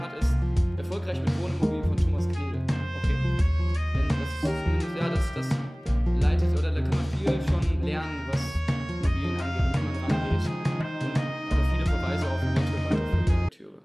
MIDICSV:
0, 0, Header, 1, 8, 480
1, 0, Start_track
1, 0, Key_signature, -4, "minor"
1, 0, Tempo, 705882
1, 384, Time_signature, 4, 2, 24, 8
1, 9173, End_track
2, 0, Start_track
2, 0, Title_t, "Muted trumpet"
2, 0, Program_c, 0, 59
2, 0, Note_on_c, 0, 65, 86
2, 289, Note_off_c, 0, 65, 0
2, 1597, Note_on_c, 0, 68, 83
2, 1702, Note_off_c, 0, 68, 0
2, 1837, Note_on_c, 0, 72, 102
2, 2318, Note_on_c, 0, 73, 109
2, 2328, Note_off_c, 0, 72, 0
2, 2559, Note_on_c, 0, 75, 111
2, 2569, Note_off_c, 0, 73, 0
2, 2796, Note_on_c, 0, 72, 106
2, 2807, Note_off_c, 0, 75, 0
2, 3030, Note_off_c, 0, 72, 0
2, 3038, Note_on_c, 0, 70, 100
2, 3279, Note_on_c, 0, 67, 102
2, 3289, Note_off_c, 0, 70, 0
2, 3991, Note_off_c, 0, 67, 0
2, 5446, Note_on_c, 0, 70, 99
2, 5683, Note_on_c, 0, 73, 107
2, 5694, Note_off_c, 0, 70, 0
2, 6162, Note_on_c, 0, 75, 110
2, 6172, Note_off_c, 0, 73, 0
2, 6403, Note_on_c, 0, 77, 106
2, 6413, Note_off_c, 0, 75, 0
2, 6641, Note_on_c, 0, 73, 105
2, 6651, Note_off_c, 0, 77, 0
2, 6872, Note_off_c, 0, 73, 0
2, 6881, Note_on_c, 0, 72, 103
2, 7116, Note_on_c, 0, 68, 107
2, 7127, Note_off_c, 0, 72, 0
2, 7360, Note_on_c, 0, 72, 103
2, 7371, Note_off_c, 0, 68, 0
2, 7594, Note_on_c, 0, 75, 111
2, 7605, Note_off_c, 0, 72, 0
2, 8075, Note_on_c, 0, 77, 123
2, 8086, Note_off_c, 0, 75, 0
2, 8314, Note_on_c, 0, 79, 115
2, 8324, Note_off_c, 0, 77, 0
2, 8555, Note_on_c, 0, 75, 111
2, 8565, Note_off_c, 0, 79, 0
2, 8800, Note_on_c, 0, 72, 106
2, 8810, Note_off_c, 0, 75, 0
2, 9032, Note_off_c, 0, 72, 0
2, 9037, Note_on_c, 0, 68, 110
2, 9173, Note_off_c, 0, 68, 0
2, 9173, End_track
3, 0, Start_track
3, 0, Title_t, "Violin section"
3, 0, Program_c, 1, 48
3, 6144, Note_on_c, 1, 63, 73
3, 9173, Note_off_c, 1, 63, 0
3, 9173, End_track
4, 0, Start_track
4, 0, Title_t, "Felt piano"
4, 0, Program_c, 2, 0
4, 0, Note_on_c, 2, 51, 92
4, 0, Note_on_c, 2, 56, 81
4, 0, Note_on_c, 2, 79, 96
4, 1072, Note_off_c, 2, 51, 0
4, 1079, Note_off_c, 2, 56, 0
4, 1085, Note_off_c, 2, 79, 0
4, 1097, Note_on_c, 2, 51, 97
4, 1103, Note_on_c, 2, 56, 88
4, 1108, Note_on_c, 2, 70, 108
4, 1237, Note_off_c, 2, 51, 0
4, 1240, Note_off_c, 2, 56, 0
4, 1242, Note_off_c, 2, 70, 0
4, 3009, Note_on_c, 2, 51, 93
4, 3022, Note_on_c, 2, 73, 82
4, 3035, Note_on_c, 2, 67, 100
4, 4913, Note_off_c, 2, 51, 0
4, 4919, Note_off_c, 2, 73, 0
4, 4925, Note_off_c, 2, 67, 0
4, 4936, Note_on_c, 2, 51, 99
4, 4944, Note_on_c, 2, 61, 84
4, 4949, Note_on_c, 2, 72, 108
4, 5076, Note_off_c, 2, 51, 0
4, 5081, Note_off_c, 2, 61, 0
4, 5083, Note_off_c, 2, 72, 0
4, 6851, Note_on_c, 2, 51, 92
4, 6863, Note_on_c, 2, 56, 81
4, 6876, Note_on_c, 2, 79, 102
4, 8754, Note_off_c, 2, 51, 0
4, 8759, Note_off_c, 2, 56, 0
4, 8766, Note_off_c, 2, 79, 0
4, 8774, Note_on_c, 2, 51, 99
4, 8782, Note_on_c, 2, 56, 85
4, 8787, Note_on_c, 2, 70, 112
4, 8915, Note_off_c, 2, 51, 0
4, 8919, Note_off_c, 2, 56, 0
4, 8922, Note_off_c, 2, 70, 0
4, 9173, End_track
5, 0, Start_track
5, 0, Title_t, "Nylon-string guitar"
5, 0, Program_c, 3, 24
5, 144, Note_on_c, 3, 58, 76
5, 270, Note_off_c, 3, 58, 0
5, 285, Note_on_c, 3, 53, 79
5, 510, Note_off_c, 3, 53, 0
5, 526, Note_on_c, 3, 53, 78
5, 620, Note_off_c, 3, 53, 0
5, 764, Note_on_c, 3, 48, 75
5, 854, Note_off_c, 3, 48, 0
5, 863, Note_on_c, 3, 58, 82
5, 943, Note_off_c, 3, 58, 0
5, 1105, Note_on_c, 3, 58, 78
5, 1230, Note_off_c, 3, 58, 0
5, 1245, Note_on_c, 3, 53, 71
5, 1470, Note_off_c, 3, 53, 0
5, 1485, Note_on_c, 3, 53, 76
5, 1580, Note_off_c, 3, 53, 0
5, 1725, Note_on_c, 3, 48, 75
5, 1815, Note_off_c, 3, 48, 0
5, 1826, Note_on_c, 3, 58, 83
5, 1904, Note_off_c, 3, 58, 0
5, 2066, Note_on_c, 3, 58, 75
5, 2191, Note_off_c, 3, 58, 0
5, 2206, Note_on_c, 3, 53, 76
5, 2305, Note_off_c, 3, 53, 0
5, 2445, Note_on_c, 3, 53, 79
5, 2539, Note_off_c, 3, 53, 0
5, 2686, Note_on_c, 3, 48, 77
5, 2775, Note_off_c, 3, 48, 0
5, 2789, Note_on_c, 3, 58, 84
5, 2866, Note_off_c, 3, 58, 0
5, 3028, Note_on_c, 3, 58, 82
5, 3152, Note_off_c, 3, 58, 0
5, 3165, Note_on_c, 3, 53, 71
5, 3390, Note_off_c, 3, 53, 0
5, 3404, Note_on_c, 3, 53, 78
5, 3499, Note_off_c, 3, 53, 0
5, 3645, Note_on_c, 3, 48, 74
5, 3734, Note_off_c, 3, 48, 0
5, 3746, Note_on_c, 3, 58, 86
5, 3824, Note_off_c, 3, 58, 0
5, 3983, Note_on_c, 3, 58, 79
5, 4109, Note_off_c, 3, 58, 0
5, 4122, Note_on_c, 3, 53, 74
5, 4349, Note_off_c, 3, 53, 0
5, 4364, Note_on_c, 3, 53, 78
5, 4459, Note_off_c, 3, 53, 0
5, 4603, Note_on_c, 3, 48, 78
5, 4694, Note_off_c, 3, 48, 0
5, 4704, Note_on_c, 3, 58, 84
5, 4784, Note_off_c, 3, 58, 0
5, 4945, Note_on_c, 3, 58, 80
5, 5070, Note_off_c, 3, 58, 0
5, 5087, Note_on_c, 3, 53, 74
5, 5311, Note_off_c, 3, 53, 0
5, 5324, Note_on_c, 3, 53, 73
5, 5419, Note_off_c, 3, 53, 0
5, 5564, Note_on_c, 3, 48, 73
5, 5654, Note_off_c, 3, 48, 0
5, 5664, Note_on_c, 3, 58, 78
5, 5744, Note_off_c, 3, 58, 0
5, 5903, Note_on_c, 3, 58, 74
5, 6029, Note_off_c, 3, 58, 0
5, 6045, Note_on_c, 3, 53, 70
5, 6145, Note_off_c, 3, 53, 0
5, 6287, Note_on_c, 3, 53, 82
5, 6381, Note_off_c, 3, 53, 0
5, 6525, Note_on_c, 3, 48, 80
5, 6615, Note_off_c, 3, 48, 0
5, 6623, Note_on_c, 3, 58, 82
5, 6703, Note_off_c, 3, 58, 0
5, 6866, Note_on_c, 3, 58, 75
5, 6991, Note_off_c, 3, 58, 0
5, 7006, Note_on_c, 3, 53, 69
5, 7231, Note_off_c, 3, 53, 0
5, 7245, Note_on_c, 3, 53, 76
5, 7340, Note_off_c, 3, 53, 0
5, 7486, Note_on_c, 3, 48, 80
5, 7575, Note_off_c, 3, 48, 0
5, 7587, Note_on_c, 3, 58, 83
5, 7665, Note_off_c, 3, 58, 0
5, 7828, Note_on_c, 3, 58, 82
5, 7952, Note_off_c, 3, 58, 0
5, 7968, Note_on_c, 3, 53, 76
5, 8192, Note_off_c, 3, 53, 0
5, 8206, Note_on_c, 3, 53, 79
5, 8300, Note_off_c, 3, 53, 0
5, 8447, Note_on_c, 3, 48, 80
5, 8536, Note_off_c, 3, 48, 0
5, 8548, Note_on_c, 3, 58, 81
5, 8626, Note_off_c, 3, 58, 0
5, 8787, Note_on_c, 3, 58, 76
5, 8911, Note_off_c, 3, 58, 0
5, 8926, Note_on_c, 3, 53, 69
5, 9151, Note_off_c, 3, 53, 0
5, 9173, End_track
6, 0, Start_track
6, 0, Title_t, "Upright bass"
6, 0, Program_c, 4, 32
6, 146, Note_on_c, 4, 36, 83
6, 361, Note_off_c, 4, 36, 0
6, 386, Note_on_c, 4, 41, 92
6, 1108, Note_off_c, 4, 41, 0
6, 1108, Note_on_c, 4, 39, 93
6, 1229, Note_off_c, 4, 39, 0
6, 1247, Note_on_c, 4, 41, 103
6, 1334, Note_off_c, 4, 41, 0
6, 1349, Note_on_c, 4, 41, 86
6, 2067, Note_on_c, 4, 36, 102
6, 2078, Note_off_c, 4, 41, 0
6, 2282, Note_off_c, 4, 36, 0
6, 2307, Note_on_c, 4, 39, 95
6, 3030, Note_off_c, 4, 39, 0
6, 3030, Note_on_c, 4, 37, 99
6, 3150, Note_off_c, 4, 37, 0
6, 3167, Note_on_c, 4, 39, 96
6, 3254, Note_off_c, 4, 39, 0
6, 3990, Note_on_c, 4, 34, 84
6, 4203, Note_off_c, 4, 34, 0
6, 4228, Note_on_c, 4, 39, 97
6, 4950, Note_off_c, 4, 39, 0
6, 4950, Note_on_c, 4, 37, 96
6, 5070, Note_off_c, 4, 37, 0
6, 5090, Note_on_c, 4, 39, 99
6, 5175, Note_off_c, 4, 39, 0
6, 5187, Note_on_c, 4, 39, 86
6, 5806, Note_off_c, 4, 39, 0
6, 5810, Note_on_c, 4, 39, 92
6, 6128, Note_off_c, 4, 39, 0
6, 6147, Note_on_c, 4, 41, 97
6, 6871, Note_off_c, 4, 41, 0
6, 6871, Note_on_c, 4, 39, 97
6, 6991, Note_off_c, 4, 39, 0
6, 7010, Note_on_c, 4, 41, 100
6, 7095, Note_off_c, 4, 41, 0
6, 7829, Note_on_c, 4, 36, 89
6, 8043, Note_off_c, 4, 36, 0
6, 8068, Note_on_c, 4, 41, 102
6, 8787, Note_off_c, 4, 41, 0
6, 8787, Note_on_c, 4, 39, 103
6, 8908, Note_off_c, 4, 39, 0
6, 8925, Note_on_c, 4, 41, 103
6, 9012, Note_off_c, 4, 41, 0
6, 9025, Note_on_c, 4, 41, 89
6, 9173, Note_off_c, 4, 41, 0
6, 9173, End_track
7, 0, Start_track
7, 0, Title_t, "Darbuka"
7, 6147, Note_on_c, 9, 63, 48
7, 6215, Note_off_c, 9, 63, 0
7, 6286, Note_on_c, 9, 63, 23
7, 6354, Note_off_c, 9, 63, 0
7, 6389, Note_on_c, 9, 63, 84
7, 6457, Note_off_c, 9, 63, 0
7, 6530, Note_on_c, 9, 63, 40
7, 6598, Note_off_c, 9, 63, 0
7, 6627, Note_on_c, 9, 63, 55
7, 6695, Note_off_c, 9, 63, 0
7, 6762, Note_on_c, 9, 63, 23
7, 6830, Note_off_c, 9, 63, 0
7, 6872, Note_on_c, 9, 63, 84
7, 6940, Note_off_c, 9, 63, 0
7, 7006, Note_on_c, 9, 63, 41
7, 7009, Note_on_c, 9, 64, 61
7, 7074, Note_off_c, 9, 63, 0
7, 7077, Note_off_c, 9, 64, 0
7, 7111, Note_on_c, 9, 63, 52
7, 7179, Note_off_c, 9, 63, 0
7, 7247, Note_on_c, 9, 63, 23
7, 7315, Note_off_c, 9, 63, 0
7, 7342, Note_on_c, 9, 64, 63
7, 7348, Note_on_c, 9, 63, 91
7, 7410, Note_off_c, 9, 64, 0
7, 7416, Note_off_c, 9, 63, 0
7, 7488, Note_on_c, 9, 63, 44
7, 7556, Note_off_c, 9, 63, 0
7, 7589, Note_on_c, 9, 63, 48
7, 7657, Note_off_c, 9, 63, 0
7, 7730, Note_on_c, 9, 63, 26
7, 7798, Note_off_c, 9, 63, 0
7, 7830, Note_on_c, 9, 63, 82
7, 7898, Note_off_c, 9, 63, 0
7, 7967, Note_on_c, 9, 63, 41
7, 8035, Note_off_c, 9, 63, 0
7, 8067, Note_on_c, 9, 63, 51
7, 8135, Note_off_c, 9, 63, 0
7, 8202, Note_on_c, 9, 63, 26
7, 8270, Note_off_c, 9, 63, 0
7, 8309, Note_on_c, 9, 63, 95
7, 8377, Note_off_c, 9, 63, 0
7, 8445, Note_on_c, 9, 63, 41
7, 8513, Note_off_c, 9, 63, 0
7, 8548, Note_on_c, 9, 63, 51
7, 8616, Note_off_c, 9, 63, 0
7, 8686, Note_on_c, 9, 63, 28
7, 8754, Note_off_c, 9, 63, 0
7, 8779, Note_on_c, 9, 63, 90
7, 8847, Note_off_c, 9, 63, 0
7, 8923, Note_on_c, 9, 63, 42
7, 8925, Note_on_c, 9, 64, 61
7, 8991, Note_off_c, 9, 63, 0
7, 8993, Note_off_c, 9, 64, 0
7, 9024, Note_on_c, 9, 63, 53
7, 9092, Note_off_c, 9, 63, 0
7, 9173, End_track
8, 0, Start_track
8, 0, Title_t, "Drums"
8, 147, Note_on_c, 9, 42, 70
8, 150, Note_on_c, 9, 38, 44
8, 215, Note_off_c, 9, 42, 0
8, 218, Note_off_c, 9, 38, 0
8, 384, Note_on_c, 9, 36, 107
8, 385, Note_on_c, 9, 42, 88
8, 452, Note_off_c, 9, 36, 0
8, 453, Note_off_c, 9, 42, 0
8, 625, Note_on_c, 9, 42, 73
8, 693, Note_off_c, 9, 42, 0
8, 863, Note_on_c, 9, 46, 81
8, 866, Note_on_c, 9, 38, 115
8, 931, Note_off_c, 9, 46, 0
8, 934, Note_off_c, 9, 38, 0
8, 1008, Note_on_c, 9, 38, 58
8, 1076, Note_off_c, 9, 38, 0
8, 1108, Note_on_c, 9, 42, 66
8, 1176, Note_off_c, 9, 42, 0
8, 1345, Note_on_c, 9, 36, 114
8, 1345, Note_on_c, 9, 42, 88
8, 1413, Note_off_c, 9, 36, 0
8, 1413, Note_off_c, 9, 42, 0
8, 1586, Note_on_c, 9, 42, 61
8, 1654, Note_off_c, 9, 42, 0
8, 1825, Note_on_c, 9, 42, 86
8, 1828, Note_on_c, 9, 38, 103
8, 1893, Note_off_c, 9, 42, 0
8, 1896, Note_off_c, 9, 38, 0
8, 2065, Note_on_c, 9, 36, 93
8, 2067, Note_on_c, 9, 42, 72
8, 2133, Note_off_c, 9, 36, 0
8, 2135, Note_off_c, 9, 42, 0
8, 2305, Note_on_c, 9, 36, 107
8, 2305, Note_on_c, 9, 42, 87
8, 2373, Note_off_c, 9, 36, 0
8, 2373, Note_off_c, 9, 42, 0
8, 2547, Note_on_c, 9, 42, 69
8, 2615, Note_off_c, 9, 42, 0
8, 2685, Note_on_c, 9, 36, 95
8, 2753, Note_off_c, 9, 36, 0
8, 2786, Note_on_c, 9, 42, 89
8, 2788, Note_on_c, 9, 38, 117
8, 2854, Note_off_c, 9, 42, 0
8, 2856, Note_off_c, 9, 38, 0
8, 2927, Note_on_c, 9, 42, 44
8, 2995, Note_off_c, 9, 42, 0
8, 3028, Note_on_c, 9, 42, 69
8, 3096, Note_off_c, 9, 42, 0
8, 3266, Note_on_c, 9, 42, 91
8, 3334, Note_off_c, 9, 42, 0
8, 3411, Note_on_c, 9, 38, 56
8, 3479, Note_off_c, 9, 38, 0
8, 3505, Note_on_c, 9, 36, 91
8, 3506, Note_on_c, 9, 42, 60
8, 3573, Note_off_c, 9, 36, 0
8, 3574, Note_off_c, 9, 42, 0
8, 3745, Note_on_c, 9, 42, 86
8, 3748, Note_on_c, 9, 38, 117
8, 3813, Note_off_c, 9, 42, 0
8, 3816, Note_off_c, 9, 38, 0
8, 3987, Note_on_c, 9, 42, 69
8, 3990, Note_on_c, 9, 38, 44
8, 4055, Note_off_c, 9, 42, 0
8, 4058, Note_off_c, 9, 38, 0
8, 4225, Note_on_c, 9, 36, 108
8, 4226, Note_on_c, 9, 42, 88
8, 4293, Note_off_c, 9, 36, 0
8, 4294, Note_off_c, 9, 42, 0
8, 4466, Note_on_c, 9, 42, 69
8, 4534, Note_off_c, 9, 42, 0
8, 4706, Note_on_c, 9, 46, 84
8, 4709, Note_on_c, 9, 38, 119
8, 4774, Note_off_c, 9, 46, 0
8, 4777, Note_off_c, 9, 38, 0
8, 4849, Note_on_c, 9, 38, 57
8, 4917, Note_off_c, 9, 38, 0
8, 4945, Note_on_c, 9, 42, 83
8, 4947, Note_on_c, 9, 38, 107
8, 5013, Note_off_c, 9, 42, 0
8, 5015, Note_off_c, 9, 38, 0
8, 5082, Note_on_c, 9, 42, 82
8, 5085, Note_on_c, 9, 38, 106
8, 5150, Note_off_c, 9, 42, 0
8, 5153, Note_off_c, 9, 38, 0
8, 5183, Note_on_c, 9, 42, 90
8, 5184, Note_on_c, 9, 36, 108
8, 5251, Note_off_c, 9, 42, 0
8, 5252, Note_off_c, 9, 36, 0
8, 5663, Note_on_c, 9, 42, 81
8, 5666, Note_on_c, 9, 38, 104
8, 5731, Note_off_c, 9, 42, 0
8, 5734, Note_off_c, 9, 38, 0
8, 5903, Note_on_c, 9, 42, 77
8, 5906, Note_on_c, 9, 38, 102
8, 5971, Note_off_c, 9, 42, 0
8, 5974, Note_off_c, 9, 38, 0
8, 6044, Note_on_c, 9, 42, 39
8, 6112, Note_off_c, 9, 42, 0
8, 6143, Note_on_c, 9, 42, 90
8, 6144, Note_on_c, 9, 36, 104
8, 6211, Note_off_c, 9, 42, 0
8, 6212, Note_off_c, 9, 36, 0
8, 6383, Note_on_c, 9, 42, 68
8, 6451, Note_off_c, 9, 42, 0
8, 6523, Note_on_c, 9, 36, 97
8, 6591, Note_off_c, 9, 36, 0
8, 6622, Note_on_c, 9, 42, 87
8, 6624, Note_on_c, 9, 38, 119
8, 6690, Note_off_c, 9, 42, 0
8, 6692, Note_off_c, 9, 38, 0
8, 6762, Note_on_c, 9, 42, 44
8, 6830, Note_off_c, 9, 42, 0
8, 6865, Note_on_c, 9, 42, 80
8, 6867, Note_on_c, 9, 38, 105
8, 6933, Note_off_c, 9, 42, 0
8, 6935, Note_off_c, 9, 38, 0
8, 7104, Note_on_c, 9, 42, 62
8, 7107, Note_on_c, 9, 38, 37
8, 7172, Note_off_c, 9, 42, 0
8, 7175, Note_off_c, 9, 38, 0
8, 7242, Note_on_c, 9, 42, 81
8, 7245, Note_on_c, 9, 38, 100
8, 7310, Note_off_c, 9, 42, 0
8, 7313, Note_off_c, 9, 38, 0
8, 7484, Note_on_c, 9, 42, 62
8, 7487, Note_on_c, 9, 38, 35
8, 7552, Note_off_c, 9, 42, 0
8, 7555, Note_off_c, 9, 38, 0
8, 7584, Note_on_c, 9, 42, 89
8, 7587, Note_on_c, 9, 38, 111
8, 7652, Note_off_c, 9, 42, 0
8, 7655, Note_off_c, 9, 38, 0
8, 7825, Note_on_c, 9, 42, 69
8, 7827, Note_on_c, 9, 38, 41
8, 7893, Note_off_c, 9, 42, 0
8, 7895, Note_off_c, 9, 38, 0
8, 8062, Note_on_c, 9, 42, 90
8, 8064, Note_on_c, 9, 36, 111
8, 8130, Note_off_c, 9, 42, 0
8, 8132, Note_off_c, 9, 36, 0
8, 8305, Note_on_c, 9, 42, 67
8, 8373, Note_off_c, 9, 42, 0
8, 8542, Note_on_c, 9, 46, 82
8, 8544, Note_on_c, 9, 38, 127
8, 8610, Note_off_c, 9, 46, 0
8, 8612, Note_off_c, 9, 38, 0
8, 8687, Note_on_c, 9, 38, 58
8, 8755, Note_off_c, 9, 38, 0
8, 8784, Note_on_c, 9, 42, 67
8, 8852, Note_off_c, 9, 42, 0
8, 9023, Note_on_c, 9, 36, 109
8, 9023, Note_on_c, 9, 42, 92
8, 9091, Note_off_c, 9, 36, 0
8, 9091, Note_off_c, 9, 42, 0
8, 9173, End_track
0, 0, End_of_file